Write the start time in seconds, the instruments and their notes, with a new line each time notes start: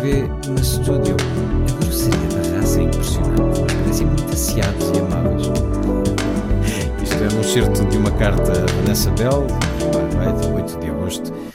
Already playing: ambient pad D3 A3 F#4
0.12 upright bass A1, high conga, shaker
0.26 kick
0.43 open hi-hat, shaker
0.57 upright bass E1, ambient pad B3 D4 E4, kick, open hi-hat, shaker
0.74 muted conga, shaker
0.86 fm electric piano E3 D4 F#4 G#4 C#5
1.05 upright bass E1, open hi-hat, shaker
1.19 clap, open hi-hat, muted conga, shaker
1.37 high conga, shaker
1.50 upright bass E1
1.68 open hi-hat, shaker
1.82 kick, open hi-hat, muted conga, shaker
1.99 upright bass E1, shaker
2.12 fm electric piano E3 D4 F#4 G#4 D5, kick, clap, high conga, low conga
2.30 open hi-hat, muted conga, shaker
2.44 open hi-hat, shaker
2.60 upright bass E1, fm electric piano E3 D4 F#4 G#4 C#5, high conga, shaker
2.93 open hi-hat, muted conga, shaker
3.06 upright bass E1, kick, open hi-hat, shaker
3.24 shaker
3.36 fm electric piano E3 D4 F#4 G#4 C#5, muted conga
3.55 upright bass E1, open hi-hat, shaker
3.69 clap, open hi-hat, shaker
3.86 high conga, shaker
4.00 upright bass E1, muted conga
4.18 open hi-hat, shaker
4.32 kick, open hi-hat, shaker
4.48 upright bass E1, muted conga, shaker
4.62 kick, clap, low conga
4.80 fm electric piano E3 D4 F#4 G#4 C#5, open hi-hat, shaker
4.93 fm electric piano E3 D4 F#4 G#4 C#5, open hi-hat, shaker
5.10 upright bass E1, muted conga, high conga, shaker
5.24 fm electric piano G3 D4 F#4 A4 D5, kick
5.43 open hi-hat, shaker
5.55 upright bass G1, ambient pad G3 A3 F#4 B4, kick, open hi-hat, muted conga, shaker
5.74 shaker
5.86 fm electric piano G3 D4 F#4 A4 B4
6.05 upright bass G1, open hi-hat, shaker
6.18 clap, open hi-hat, muted conga, shaker
6.36 high conga, shaker
6.50 upright bass G1
6.68 open hi-hat, muted conga, shaker
6.81 kick, open hi-hat, shaker
6.98 upright bass G1, shaker
7.11 fm electric piano G3 D4 F#4 A4 D5, kick, clap, high conga, low conga
7.30 open hi-hat, muted conga, shaker
7.43 open hi-hat, shaker
7.60 upright bass G1, fm electric piano G3 D4 F#4 A4 B4, high conga, shaker
7.75 muted conga
7.92 open hi-hat, shaker
8.06 upright bass E1, ambient pad E3 B3 D4, kick, open hi-hat, shaker
8.24 shaker
8.35 fm electric piano E3 E4 F#4 A4 D5, muted conga
8.55 upright bass E1, open hi-hat, shaker
8.69 clap, open hi-hat, shaker
8.86 muted conga, high conga, shaker
9.00 upright bass E1
9.17 open hi-hat, shaker
9.31 kick, open hi-hat, shaker
9.49 upright bass E1, muted conga, shaker
9.62 kick, clap, low conga
9.79 fm electric piano E3 E4 F#4 A4 D5, open hi-hat, shaker
9.93 fm electric piano E3 E4 F#4 A4 D5, open hi-hat, muted conga, shaker
10.11 upright bass E1, high conga, shaker
10.25 fm electric piano A3 E4 G#4 B4 E5, kick
10.42 open hi-hat, shaker
10.55 ambient pad A2 B3 G#4 B4, shaker
10.74 shaker
10.86 fm electric piano A3 E4 G#4 B4 C#5
11.05 shaker
11.19 shaker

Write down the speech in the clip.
vê na estúdio. A grosseria da raça é impressionante, mas parecem muito asseados e amáveis. Isto é num certo de uma carta a Vanessa Bell, em Bayreuth, a 8 de agosto